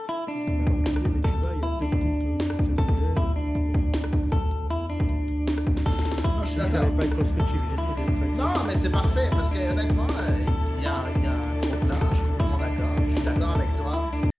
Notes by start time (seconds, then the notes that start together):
0.09 E4, closed hi-hat
0.28 D4
0.47 D2, closed hi-hat
0.67 D2, kick, closed hi-hat
0.86 C2, snare, closed hi-hat
0.96 D2, cross-stick
1.05 D2, kick, closed hi-hat
1.24 D2 A4, kick, closed hi-hat
1.44 closed hi-hat
1.63 E4, closed hi-hat
1.73 C2
1.82 D2 D4, open hi-hat
1.92 D2, kick
2.01 closed hi-hat
2.21 closed hi-hat
2.31 F2
2.40 snare, closed hi-hat
2.50 cross-stick
2.59 D2, kick
2.78 D2 A4, kick, closed hi-hat
2.88 D2, kick
2.98 closed hi-hat
3.08 F2
3.17 D2 E4, kick, closed hi-hat
3.36 D4
3.55 D2, closed hi-hat
3.74 D2, kick, closed hi-hat
3.94 snare, closed hi-hat
4.04 cross-stick
4.13 D2, kick, closed hi-hat
4.32 D2 A4, kick, closed hi-hat
4.51 closed hi-hat
4.70 E2 E4, closed hi-hat
4.90 D4, open hi-hat
5.00 D2, kick
5.09 closed hi-hat
5.28 closed hi-hat
5.47 snare, closed hi-hat
5.58 cross-stick
5.67 D2, kick
5.77 snare
5.86 D2 A4, kick, snare, closed hi-hat
5.92 snare, closed hi-hat
5.99 snare
6.05 snare, closed hi-hat
6.12 snare
6.18 snare
6.24 D2 D3 D4 E4 A4, kick, closed hi-hat
6.44 D4
6.63 D2, closed hi-hat
6.82 D2, kick, closed hi-hat
7.01 C2, snare, closed hi-hat
7.12 D2, cross-stick
7.21 D2, kick, closed hi-hat
7.40 D2 A4, kick, closed hi-hat
7.59 closed hi-hat
7.78 E4, closed hi-hat
7.88 C2
7.97 D2 D4, open hi-hat
8.08 D2, kick
8.17 closed hi-hat
8.36 closed hi-hat
8.46 F2
8.55 snare, closed hi-hat
8.65 cross-stick
8.74 D2, kick
8.94 D2 A4, kick, closed hi-hat
9.04 D2, kick
9.13 closed hi-hat
9.23 F2
9.32 D2 D3 D4 E4, kick, closed hi-hat
9.51 D4
9.70 D2, closed hi-hat
9.90 D2, kick, closed hi-hat
10.09 snare, closed hi-hat
10.19 cross-stick
10.28 D2, kick, closed hi-hat
10.47 D2 A4, kick, closed hi-hat
10.67 closed hi-hat
10.86 E2 E4, closed hi-hat
11.05 D4, open hi-hat
11.15 D2, kick
11.24 closed hi-hat
11.44 closed hi-hat
11.63 snare, closed hi-hat
11.73 cross-stick
11.82 D2, kick
11.92 snare
12.01 D2 A4, kick, cross-stick, closed hi-hat
12.11 D2, kick, closed hi-hat
12.21 closed hi-hat
12.40 D2 E4, kick, closed hi-hat
12.59 D4
12.78 D2, closed hi-hat
12.97 D2, kick, closed hi-hat
13.17 C2, snare, closed hi-hat
13.27 D2, cross-stick
13.36 D2, kick, closed hi-hat
13.55 D2 A4, kick, closed hi-hat
13.74 closed hi-hat
13.93 E4, closed hi-hat
14.04 C2
14.13 D2 D4, open hi-hat
14.23 D2, kick